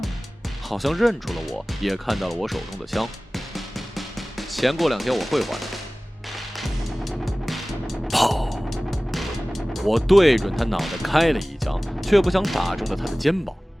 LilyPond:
<<
  \new Staff \with { instrumentName = "Wobble bass" } { \clef bass \time 4/4 \key c \major \tempo 4 = 145 r1 | r1 | r1 | r1 |
e,,4 f,,4 r8 e,,8 e,,8 r8 | e,,4 f,,4 b,,8 e,,8 e,,8 b,,16 r16 | e,,4 f,,4 r8 e,,8 e,,8 r8 | e,,4 f,,4 e,,8. f,,8 e,,8. | }
  \new DrumStaff \with { instrumentName = "Drums" } \drummode { \time 4/4 <hh bd sn>8 hh8 <hh bd sn>8 hh8 <hh bd sn>8 hh8 <hh bd sn>8 hh8 | <hh bd sn>8 hh8 <hh bd sn>8 hh8 <hh bd sn>8 hh8 <hh bd sn>8 hh8 | <hh bd sn>8 <hh sn>8 <hh bd sn>8 <hh sn>8 <hh bd sn>8 <hh sn>8 <hh bd sn>8 <hh sn>8 | <hh bd sn>16 sn16 <hh sn>16 sn16 <hh bd sn>16 sn16 <hh sn>16 sn16 r4 sn16 sn8 sn16 |
<cymc hh bd>8 hh8 hh8 <hh bd>8 <hh sn>8 hh8 hh8 hho8 | <hh bd>8 hh8 hh8 <hh bd>8 <hh sn>8 hh8 hh8 hho8 | <hh bd>8 hh8 hh8 <hh bd>8 <hh sn>8 hh8 hh8 hho8 | <hh bd>8 hh8 hh8 <hh bd>8 <hh sn>8 hh8 hh8 hho8 | }
>>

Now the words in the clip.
好像认出了我，也看到了我手中的枪。钱过两天我会还的。砰！我对准他脑袋开了一枪，却不想打中了他的肩膀。